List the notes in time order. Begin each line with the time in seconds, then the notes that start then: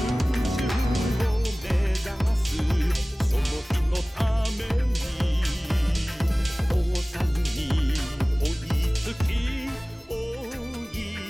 Already playing: D3 A3 B3 E4 F#4 E5
0.09 B2, closed hi-hat, tambourine
0.20 A1 D3 A3 B3 F#4, kick, closed hi-hat, tambourine
0.34 finger snap, closed hi-hat, tambourine
0.44 F#2 D3 A3 B3 F#4, open hi-hat
0.59 B1, finger snap, closed hi-hat, tambourine
0.70 kick, clap, closed hi-hat
0.83 B2 D3 A3 B3 F#4, closed hi-hat
0.95 F#2, open hi-hat
1.09 B1, tambourine
1.20 kick
1.34 tambourine
1.45 open hi-hat
1.59 tambourine
1.70 kick
1.83 tambourine
1.95 open hi-hat
2.09 tambourine
2.20 kick
2.35 tambourine
2.45 open hi-hat
2.58 kick, tambourine
2.70 kick, tambourine
2.85 tambourine
2.95 open hi-hat
3.09 tambourine
3.20 kick
3.34 tambourine
3.45 open hi-hat
3.60 tambourine
3.70 kick
3.84 tambourine
3.95 open hi-hat
4.10 tambourine
4.20 kick
4.34 tambourine
4.45 open hi-hat
4.59 tambourine
4.70 kick
4.84 tambourine
4.95 open hi-hat
5.09 tambourine
5.20 kick
5.45 open hi-hat
5.70 kick
5.95 open hi-hat
6.20 kick
6.45 open hi-hat
6.59 kick
6.70 kick
6.95 open hi-hat
7.20 kick
7.45 open hi-hat
7.70 kick
7.95 open hi-hat
8.20 kick
8.45 open hi-hat
8.70 kick
8.95 open hi-hat
9.20 kick, floor tom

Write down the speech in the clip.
宙を目指す。その日のために父さんに追いつき追い